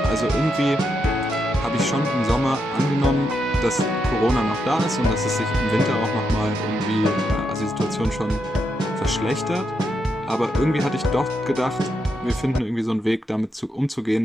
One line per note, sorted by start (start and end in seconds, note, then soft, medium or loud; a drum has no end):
0.00 1.00 C#2 medium
0.00 1.00 C#3 medium
0.00 3.01 E3 medium
0.00 1.03 C#4 medium
0.00 1.04 C#4 medium
0.00 1.04 E4 medium
0.00 1.05 G#4 medium
0.00 0.29 G#4 medium
0.00 1.06 C#5 medium
0.00 3.01 C#5 medium
0.00 0.27 D#5 loud
0.00 3.00 G#5 medium
0.05 0.28 C#4 soft
0.05 0.28 E4 soft
0.05 kick medium
0.05 closed hi-hat medium
0.29 0.54 C#3 medium
0.29 0.54 G#3 medium
0.29 0.54 C#4 loud
0.29 0.53 E4 loud
0.29 0.52 G#4 loud
0.29 0.82 E5 medium
0.29 kick medium
0.29 closed hi-hat loud
0.42 snare soft
0.53 0.78 C#4 soft
0.53 0.79 E4 soft
0.53 0.79 G#4 medium
0.53 closed hi-hat medium
0.78 1.04 G#3 medium
0.78 1.04 C#4 medium
0.78 1.03 E4 medium
0.78 1.02 G#4 medium
0.78 1.30 F#5 loud
0.78 snare loud
0.78 closed hi-hat medium
1.03 3.01 A1 medium
1.03 3.01 A2 medium
1.03 3.03 A3 medium
1.03 1.65 C#4 medium
1.03 1.28 C#4 soft
1.03 1.65 E4 medium
1.03 1.29 E4 medium
1.03 1.29 G#4 medium
1.03 1.65 G#4 medium
1.03 1.66 A4 medium
1.03 kick loud
1.03 closed hi-hat medium
1.29 1.54 A3 medium
1.29 1.54 C#4 loud
1.29 1.53 E4 medium
1.29 1.52 G#4 medium
1.29 1.53 E5 loud
1.29 closed hi-hat medium
1.54 1.78 C#4 soft
1.54 1.78 E4 medium
1.54 1.79 G#4 medium
1.54 2.01 C#5 medium
1.54 kick medium
1.54 closed hi-hat medium
1.78 2.04 A3 medium
1.78 2.60 C#4 medium
1.78 2.04 C#4 medium
1.78 2.60 E4 medium
1.78 2.03 E4 medium
1.78 2.60 G#4 medium
1.78 2.02 G#4 medium
1.78 2.61 B4 medium
1.78 snare loud
1.78 closed hi-hat medium
2.03 2.28 C#4 soft
2.03 2.29 E4 soft
2.03 2.29 G#4 medium
2.03 2.51 C#5 medium
2.03 closed hi-hat medium
2.29 2.54 A3 medium
2.29 2.54 C#4 medium
2.29 2.53 E4 loud
2.29 2.52 G#4 loud
2.29 kick medium
2.29 closed hi-hat loud
2.53 2.78 C#4 medium
2.53 2.78 E4 medium
2.53 2.79 G#4 medium
2.53 3.01 A4 medium
2.53 closed hi-hat medium
2.78 3.04 A3 medium
2.78 3.04 C#4 medium
2.78 3.04 E4 medium
2.78 3.03 G#4 medium
2.78 snare loud
2.78 closed hi-hat medium
3.03 5.00 B1 medium
3.03 5.00 B2 medium
3.03 7.26 D#3 medium
3.03 3.28 F#3 medium
3.03 3.65 B3 medium
3.03 7.25 B3 medium
3.03 3.28 B3 medium
3.03 3.29 D#4 medium
3.03 3.65 D#4 medium
3.03 5.02 F#4 medium
3.03 3.65 F#4 medium
3.03 3.29 B4 medium
3.03 7.25 B4 medium
3.03 3.66 B4 medium
3.03 kick loud
3.03 closed hi-hat medium
3.29 3.54 B2 medium
3.29 3.54 D#3 medium
3.29 3.54 F#3 medium
3.29 3.54 B3 medium
3.29 3.53 D#4 medium
3.29 3.81 B4 loud
3.29 3.52 B4 loud
3.29 closed hi-hat medium
3.53 3.77 F#3 medium
3.53 3.78 B3 medium
3.53 3.79 D#4 medium
3.53 3.79 B4 medium
3.53 kick medium
3.53 closed hi-hat medium
3.79 4.04 F#3 medium
3.79 4.60 B3 medium
3.79 4.04 B3 medium
3.79 4.60 D#4 medium
3.79 4.03 D#4 medium
3.79 4.30 F#4 loud
3.79 4.61 F#4 medium
3.79 4.03 B4 medium
3.79 4.61 C#5 medium
3.79 snare loud
3.79 closed hi-hat medium
4.04 4.28 F#3 soft
4.04 4.28 B3 soft
4.04 4.29 D#4 medium
4.04 4.29 B4 medium
4.04 kick medium
4.04 closed hi-hat medium
4.29 4.54 B2 loud
4.29 4.54 D#3 loud
4.29 4.54 F#3 loud
4.29 4.54 B3 loud
4.29 4.53 D#4 loud
4.29 4.76 G#4 medium
4.29 4.52 B4 loud
4.29 kick medium
4.29 closed hi-hat loud
4.54 4.77 F#3 soft
4.54 4.78 B3 medium
4.54 4.79 D#4 medium
4.54 4.79 B4 medium
4.54 closed hi-hat medium
4.78 5.04 F#3 medium
4.78 5.03 B3 medium
4.78 5.02 D#4 medium
4.78 5.07 A4 medium
4.78 5.02 B4 medium
4.78 snare loud
4.78 closed hi-hat medium
5.03 7.01 G#1 medium
5.03 7.01 G#2 medium
5.03 5.28 G#3 soft
5.03 5.65 B3 medium
5.03 5.29 B3 medium
5.03 5.29 D#4 medium
5.03 5.65 D#4 medium
5.03 7.27 G#4 medium
5.03 5.66 G#4 medium
5.03 5.29 B4 medium
5.03 6.80 B4 loud
5.03 5.66 B4 medium
5.03 kick loud
5.03 closed hi-hat medium
5.29 5.54 G#2 medium
5.29 5.54 D#3 medium
5.29 5.55 G#3 medium
5.29 5.54 B3 medium
5.29 5.53 D#4 medium
5.29 5.53 B4 medium
5.29 closed hi-hat medium
5.54 5.77 G#3 soft
5.54 5.78 B3 medium
5.54 5.79 D#4 medium
5.54 5.79 B4 medium
5.54 kick medium
5.54 closed hi-hat medium
5.78 6.04 G#3 medium
5.78 6.60 B3 medium
5.78 6.04 B3 medium
5.78 6.60 D#4 medium
5.78 6.03 D#4 medium
5.78 6.61 G#4 medium
5.78 6.02 B4 medium
5.78 6.61 C#5 medium
5.78 snare loud
5.78 closed hi-hat medium
6.04 6.28 G#3 soft
6.04 6.29 B3 soft
6.04 6.29 D#4 medium
6.04 6.29 B4 medium
6.04 closed hi-hat medium
6.29 6.54 G#2 medium
6.29 6.54 D#3 medium
6.29 6.55 G#3 medium
6.29 6.54 B3 loud
6.29 6.53 D#4 medium
6.29 6.52 B4 loud
6.29 kick medium
6.29 closed hi-hat medium
6.42 snare soft
6.54 6.78 G#3 medium
6.54 6.79 B3 medium
6.54 6.79 D#4 soft
6.54 6.79 B4 medium
6.54 closed hi-hat medium
6.79 7.04 G#3 medium
6.79 7.04 B3 medium
6.79 7.04 D#4 medium
6.79 7.03 B4 medium
6.79 snare medium
7.04 7.30 G#3 soft
7.04 7.24 B3 medium
7.04 7.30 B3 soft
7.04 7.25 D#4 medium
7.04 7.30 D#4 soft
7.04 7.25 G#4 medium
7.04 7.29 B4 medium
7.04 7.25 B4 medium
7.04 7.52 C#5 loud
7.04 snare medium
7.17 snare medium
7.29 9.01 C#2 soft
7.29 11.01 C#3 medium
7.29 9.01 C#3 soft
7.29 8.10 G#3 medium
7.29 9.03 G#3 medium
7.29 8.11 C#4 medium
7.29 11.01 E4 medium
7.29 8.11 E4 soft
7.29 8.11 G#4 medium
7.29 11.01 G#5 medium
7.29 kick loud
7.29 closed hi-hat medium
7.55 7.78 G#4 medium
7.55 closed hi-hat medium
7.80 8.06 G#4 medium
7.80 snare medium
7.80 closed hi-hat medium
8.05 8.80 B4 medium
8.05 kick medium
8.05 closed hi-hat medium
8.30 kick medium
8.30 closed hi-hat medium
8.43 snare soft
8.54 9.04 G#3 medium
8.54 9.03 C#4 medium
8.54 9.04 E4 medium
8.54 9.05 B4 medium
8.54 kick medium
8.54 closed hi-hat medium
8.80 9.31 A4 medium
8.80 snare medium
8.80 closed hi-hat medium
9.04 11.01 A1 medium
9.04 11.01 A2 medium
9.04 9.85 A3 medium
9.04 11.03 A3 medium
9.04 9.86 C#4 medium
9.04 9.86 E4 medium
9.04 9.86 G#4 medium
9.04 kick medium
9.04 closed hi-hat medium
9.29 9.80 G#4 medium
9.29 closed hi-hat medium
9.55 closed hi-hat medium
9.79 10.26 A4 medium
9.79 snare medium
9.79 closed hi-hat medium
10.05 kick medium
10.05 closed hi-hat medium
10.29 10.80 G#4 medium
10.29 closed hi-hat medium
10.42 snare soft
10.54 11.04 A3 medium
10.54 11.03 C#4 medium
10.54 11.05 E4 medium
10.54 11.04 B4 medium
10.54 kick medium
10.54 closed hi-hat medium
10.79 11.07 F#4 medium
10.79 snare medium
10.79 closed hi-hat medium
11.04 12.60 B1 medium
11.04 12.60 B2 medium
11.04 12.60 F#3 medium
11.04 11.85 B3 medium
11.04 11.10 C#4 soft
11.04 12.60 D#4 medium
11.04 12.60 F#4 medium
11.04 11.86 F#4 medium
11.04 11.55 B4 medium
11.04 11.86 B4 medium
11.04 kick loud
11.04 closed hi-hat medium
11.10 11.89 D#4 medium
11.30 closed hi-hat medium
11.55 12.02 F#4 medium
11.55 closed hi-hat medium
11.79 snare loud
11.79 closed hi-hat medium
12.05 12.50 F#4 medium
12.05 kick medium
12.05 closed hi-hat medium
12.30 kick medium
12.30 closed hi-hat medium
12.54 12.60 B3 medium
12.54 12.60 D#4 medium
12.54 12.60 F#4 medium
12.54 12.60 B4 medium
12.54 kick medium
12.54 closed hi-hat medium